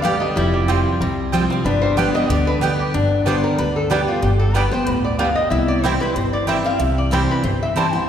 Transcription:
Already playing: D2 G3 D4 G4
0.02 D3 G3 B3 G4 D5 F5 G5
0.20 D4 D#5
0.36 F1 F3 G3 E4 G4
0.54 G4
0.68 F3 G3 C4 F4 C5 G5
1.00 C2 C3 G3
1.32 F3 G3 C4 F4 C5 G5
1.50 C4 F4
1.64 G1 G2 B3 D4 B4
1.82 G3 C5
1.97 D3 G3 B3 G4 D5 G5
2.14 B3 D4 G4 D#5
2.29 D2 D3 G4 D5
2.47 D4 B4
2.61 D3 G3 B3 G4 D5 G5
2.79 G4
2.94 G1 G2 D4
3.26 D3 G3 B3 D4 G4 C5 D5 G5
3.44 A#4
3.58 D2 D3 B4
3.76 A4
3.90 D3 G3 B3 D4 G4 D5 G5
4.08 F4
4.22 G1 G2 G4
4.39 A4
4.54 D3 G3 B3 D4 G4 B4 D5 G5
4.71 B3 G4 C5
4.87 D2 A2 B4
5.05 D5
5.19 B2 G3 B3 D4 G4 D5 F5 G5
5.35 D#5
5.50 C2 C3 E4 E5
5.68 D5
5.83 E3 G3 C4 E4 C5 G5
6.00 C4 E4 B4
6.16 G1 G2 C5
6.33 D5
6.47 E3 G3 C4 E4 C5 E5 G5
6.64 C4 E4 F5
6.79 C2 C3 E5
6.98 D5
7.11 E3 G3 C4 E4 C5 G5
7.31 B4
7.44 G1 G2 C5
7.63 E5
7.76 E3 G3 C4 E4 C5 G5 A5
7.93 C4 E4 F#5

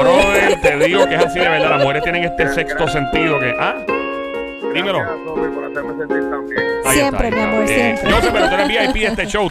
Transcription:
0.16 C#4 F4 G#4 C5 G#5
0.62 C#4 C5 F#5
0.91 C#4 F4 G#4 C5 F5
1.36 C#4 F4 C5 G#5
1.63 C#4 F4 G#4 C5 F5
2.11 C#4 F4 C5
2.39 C#4 F4 G#4 C5
2.85 C#4 F4 C5 F5
3.12 C#4 F4 G#4 A#4 D#5
3.59 C#4 F4 A#4
3.87 C#4 F4 G#4 A#4 C#5
4.34 C#4 F4 A#4
4.61 C#4 F4 G#4 A#4
5.07 C#4 F4 A#4 C5
5.35 C#4 F4 G#4 A#4
5.82 C#4 F4 A#4
6.10 C#4 F4 G#4 C5
6.56 C#4 F4 A#4 C5
6.84 C#4 F4 G#4 C5
7.30 C#4 F4 C#5
7.57 C#4 F4 G#4
8.04 C#4 F4 C5 F5
8.31 C#4 F4 G#4 C5
8.36 G#5
8.77 C#4 F4 C5

